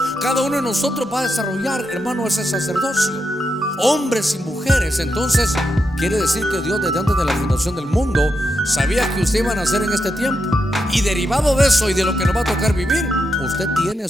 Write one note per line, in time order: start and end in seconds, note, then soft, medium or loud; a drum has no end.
0.00 1.20 D3 medium
0.00 4.66 G3 medium
0.00 1.21 C4 medium
0.00 1.21 E4 medium
0.00 1.21 B4 medium
0.00 0.15 E6 loud
0.16 1.20 D6 medium
1.24 4.66 D3 medium
1.24 4.66 B3 medium
1.24 4.66 F#4 medium
1.24 4.66 A4 medium
1.24 1.65 G6 loud
1.68 1.88 F#6 medium
1.89 2.50 A6 medium
2.54 2.74 G6 medium
2.76 2.96 E6 medium
2.97 3.37 F#6 loud
3.40 3.61 E6 medium
3.62 3.82 D6 medium
4.69 5.32 C2 loud
4.69 8.11 C3 medium
4.69 8.11 E3 medium
4.69 13.92 B3 medium
4.69 8.11 D4 medium
4.69 8.11 G4 medium
4.69 5.10 F#6 medium
4.69 kick loud
5.13 5.33 E6 medium
5.34 5.76 C2 loud
5.34 5.95 A6 medium
5.34 kick loud
5.56 clap loud
5.77 7.03 C2 loud
5.77 kick loud
5.99 6.20 G6 medium
6.20 6.41 E6 medium
6.42 6.83 F#6 loud
6.86 7.06 E6 loud
7.07 7.49 C2 loud
7.07 8.11 D6 medium
7.07 kick loud
7.29 clap loud
7.50 7.71 C2 loud
7.50 kick medium
7.93 8.14 C2 loud
7.93 kick loud
8.15 8.49 G1 loud
8.15 13.92 D3 medium
8.15 11.57 G3 medium
8.15 11.57 A3 medium
8.15 11.57 F#4 medium
8.15 8.56 G6 loud
8.15 kick loud
8.47 8.65 G2 loud
8.58 8.79 F#6 medium
8.63 8.79 G1 loud
8.80 9.21 G1 loud
8.80 9.41 A6 medium
8.80 kick loud
9.02 clap loud
9.23 10.48 G1 loud
9.23 kick loud
9.44 9.65 G6 medium
9.66 9.87 E6 medium
9.88 10.28 F#6 loud
10.31 10.51 E6 medium
10.52 10.86 G2 loud
10.52 10.73 D6 medium
10.52 kick loud
10.74 clap loud
10.85 10.95 B1 loud
10.95 11.37 G1 loud
10.95 kick loud
11.39 11.59 G1 loud
11.39 kick loud
11.60 12.22 C2 loud
11.60 13.92 G3 medium
11.60 13.92 C4 medium
11.60 13.92 E4 medium
11.60 12.01 F#6 medium
11.60 kick loud
11.60 closed hi-hat medium
11.82 closed hi-hat medium
12.03 12.24 E6 medium
12.03 closed hi-hat medium
12.25 12.67 C2 loud
12.25 12.86 A6 medium
12.25 kick medium
12.25 closed hi-hat medium
12.46 clap loud
12.46 closed hi-hat medium
12.68 13.92 C2 loud
12.68 kick loud
12.68 closed hi-hat medium
12.90 13.10 G6 medium
12.90 closed hi-hat medium
13.11 13.32 E6 medium
13.33 13.73 F#6 loud
13.33 closed hi-hat medium
13.55 closed hi-hat medium
13.76 13.92 E6 loud
13.76 closed hi-hat medium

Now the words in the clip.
Cada uno de nosotros va a desarrollar, hermano, ese sacerdocio. Hombres y mujeres. Entonces, quiere decir que Dios desde antes de la fundación del mundo sabía que usted iba a nacer en este tiempo. Y derivado de eso y de lo que nos va a tocar vivir, usted tiene